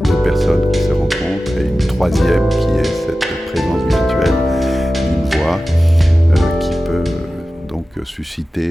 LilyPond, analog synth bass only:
\new Staff \with { instrumentName = "Analog synth bass" } { \clef bass \time 6/8 \key g \major \tempo 4. = 57 g,,4. b,,8 b,,4 | a,,4 c,8 r8 c,8 b,,8 | c,4. e,8 e,4 | f,,4 a,,8 r8 a,,8 e,,8 | }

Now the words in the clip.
deux personnes qui se rencontrent et une troisième qui est cette présence virtuelle d'une voix. Euh, qui peut euh, donc susciter